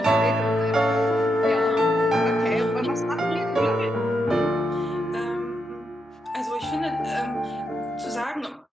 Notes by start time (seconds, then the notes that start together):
0.04 A1 A2 C#5 E5 A5
0.40 A3 A4
0.74 C#4 A4 C#5 F5
1.10 E4
1.43 C#4 A4 C#5 E5
1.77 E3 A5
2.11 A#1 A#2 G5
2.50 F3
2.84 D4 F4
3.18 F3 G4 F5
3.55 A2 A4 A#4 C#5
3.93 G3 A#3 A#4
4.27 D2 D3 F3 D5
4.31 A3 F4 A4
6.25 A5
6.62 D2 G5
6.99 A3 D4 F4
7.34 A3 D4 F4
7.67 A3 D4 F4 F5
8.04 A3 D4 F4